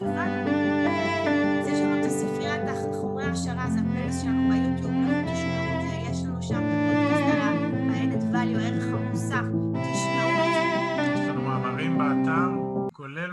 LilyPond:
<<
  \new Staff \with { instrumentName = "Cello" } { \time 4/4 \key a \minor \tempo 4 = 74 b8 d'8 e'8 d'8 d'8 b4 r8 | r8 a16 b16 c'16 c'8. c'16 d'16 e'4 r8 | d'4. c'8 a8 b4 r8 | e'4. d'8 b8 c'4 r8 | }
  \new Staff \with { instrumentName = "Grand piano" } { \clef bass \time 4/4 \key a \minor g,16 g16 d16 g16 g,16 g16 d16 g16 d16 g16 d16 g16 g,16 g16 d16 g16 | f,16 c16 f,16 c16 f,16 c16 f,16 c16 f,16 c16 f,16 c16 f,16 c16 f,16 c16 | a,16 e16 a,16 e16 a,16 e16 a,16 e16 a,16 e16 a,16 e16 a,16 e16 a,16 e16 | c16 g16 c16 g16 c16 g16 c16 g16 c16 g16 c16 g16 c16 g16 c16 g16 | }
>>